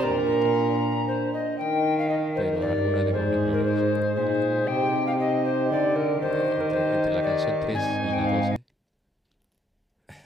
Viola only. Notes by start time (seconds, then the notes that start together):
0.03 A#4
1.59 A#4
2.11 A#4
3.13 G#4
3.64 G#4
4.16 G#4
4.68 G4
5.19 G4
6.21 G4
7.74 D#4